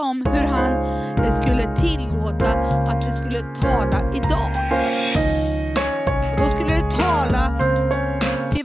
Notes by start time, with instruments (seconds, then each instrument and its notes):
0.25 picked electric bass C#2, grand piano C#3 G#3 D#4 F4 C#5, kick
0.57 grand piano G#3 D#4 F4 C5
1.17 picked electric bass C2, grand piano G#3 D#4 F4 A#4, kick
1.48 kick
1.78 picked electric bass C#2, kick
2.10 picked electric bass D#2
2.40 picked electric bass C#2, grand piano C#3 A#3 C4 F4 C5, kick
2.47 grand piano C#4
2.71 picked electric bass C#2, closed hi-hat
2.86 closed hi-hat
3.01 closed hi-hat
3.16 closed hi-hat
3.31 closed hi-hat
3.62 picked electric bass C2, grand piano A#3 C#4 F4 C5, kick, closed hi-hat
3.92 kick, closed hi-hat, reverse cymbal
4.23 picked electric bass C#2, grand piano A#5, kick, closed hi-hat
4.54 grand piano G5, closed hi-hat
4.71 grand piano A#3 C#4 F4 C5
4.85 grand piano F5, closed hi-hat
5.15 picked electric bass C#2, grand piano D#3 F3 C#4 D#4 D#5, kick, closed hi-hat, crash
5.30 closed hi-hat
5.46 closed hi-hat
5.76 grand piano C#4 C#5, snare, closed hi-hat
6.07 picked electric bass C2, grand piano C#4 C#5, kick, closed hi-hat
6.23 snare
6.37 grand piano G#3 G#4, kick, closed hi-hat
6.68 picked electric bass C#2, kick, closed hi-hat
6.98 picked electric bass D#2, grand piano A#3 A#4, snare, closed hi-hat
7.29 picked electric bass C#2, grand piano C#3 A#3, kick, closed hi-hat
7.59 picked electric bass C#2, grand piano C4 C5, closed hi-hat
7.76 closed hi-hat
7.91 grand piano C#4 C#5, closed hi-hat
8.21 grand piano C#3 A#3 C5, snare, closed hi-hat
8.52 picked electric bass C2, kick, closed hi-hat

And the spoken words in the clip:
om hur han eh, skulle tillåta att det skulle tala idag. Och då skulle det tala till